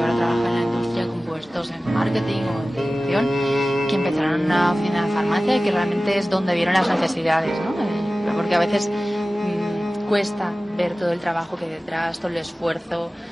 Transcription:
Already playing: baritone saxophone A#2, hollow-body jazz guitar D#3 G#3 C#4 F4
1.85 hollow-body jazz guitar B2 A3 C#4 D#4
1.91 baritone saxophone A2
2.77 baritone saxophone C#3
4.09 baritone saxophone D#3
4.47 hollow-body jazz guitar D#3 G#3 C#4
4.52 baritone saxophone G#3, hollow-body jazz guitar F4
7.45 hollow-body jazz guitar G#3 C4 G4 A#4
7.50 baritone saxophone G#3

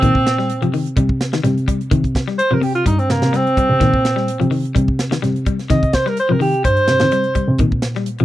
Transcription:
Already playing: alto saxophone C4
0.02 double bass A#2, clean electric guitar D#3, kick, closed hi-hat
0.15 kick
0.27 snare, closed hi-hat
0.38 clean electric guitar G3, snare
0.50 closed hi-hat
0.62 double bass C3, clean electric guitar F3, closed hi-hat
0.74 clean electric guitar D#3, open hi-hat
0.86 closed hi-hat
0.97 double bass C3, clean electric guitar G3, kick, closed hi-hat
1.09 kick
1.21 snare, closed hi-hat
1.33 clean electric guitar D#3, snare, closed hi-hat
1.43 double bass C3, clean electric guitar G3, snare, closed hi-hat
1.58 closed hi-hat
1.68 clean electric guitar G3, kick, closed hi-hat
1.81 closed hi-hat
1.91 double bass C3, clean electric guitar D#3, kick, closed hi-hat
2.04 kick, closed hi-hat
2.15 kick, snare, closed hi-hat
2.28 clean electric guitar G3, snare
2.39 alto saxophone C5, closed hi-hat
2.51 double bass C3, clean electric guitar F3, alto saxophone A#4
2.61 clean electric guitar C3, alto saxophone G4, open hi-hat
2.75 alto saxophone F4, closed hi-hat
2.86 double bass G2, clean electric guitar G3, alto saxophone D#4, kick, closed hi-hat
2.99 alto saxophone C4, closed hi-hat
3.10 double bass C3, alto saxophone A#3, snare, closed hi-hat
3.22 double bass C3, snare, closed hi-hat
3.33 clean electric guitar G3, alto saxophone C4, snare, closed hi-hat
3.47 closed hi-hat
3.57 double bass C3, clean electric guitar G3, kick, closed hi-hat
3.69 double bass C3
3.80 double bass A#2, clean electric guitar D#3, kick, snare, closed hi-hat
3.94 kick
4.05 snare, closed hi-hat
4.16 clean electric guitar G3, snare
4.28 closed hi-hat
4.40 double bass C3, clean electric guitar F3, closed hi-hat
4.51 clean electric guitar D#3, open hi-hat
4.65 closed hi-hat
4.75 double bass C3, clean electric guitar G3, kick, closed hi-hat
4.88 kick
4.99 snare, closed hi-hat
5.11 clean electric guitar D#3, snare, closed hi-hat
5.22 double bass C3, clean electric guitar G3, snare, closed hi-hat
5.36 closed hi-hat
5.46 clean electric guitar G3, kick, closed hi-hat
5.59 snare, closed hi-hat
5.70 double bass C3, clean electric guitar D#3, alto saxophone D#5, kick, snare, closed hi-hat
5.83 kick, closed hi-hat
5.93 alto saxophone C5, kick, snare, closed hi-hat
6.06 clean electric guitar G3, alto saxophone A#4, snare
6.17 alto saxophone C5, closed hi-hat
6.29 double bass C3, clean electric guitar F3, alto saxophone A#4
6.40 clean electric guitar D#3, alto saxophone G4, open hi-hat
6.54 closed hi-hat
6.64 double bass G2, alto saxophone C5, muted clean electric guitar stroke, kick, closed hi-hat
6.77 closed hi-hat
6.88 double bass C3, snare, closed hi-hat
7.00 double bass C3, clean electric guitar D#3, snare, closed hi-hat
7.12 clean electric guitar G3, snare, closed hi-hat
7.24 closed hi-hat
7.35 double bass C3, clean electric guitar G3, kick, closed hi-hat
7.48 double bass C3
7.58 double bass A#2, clean electric guitar D#3, kick, closed hi-hat
7.72 kick
7.82 snare, closed hi-hat
7.95 clean electric guitar G3, snare
8.06 closed hi-hat
8.19 double bass C3, clean electric guitar F3, closed hi-hat

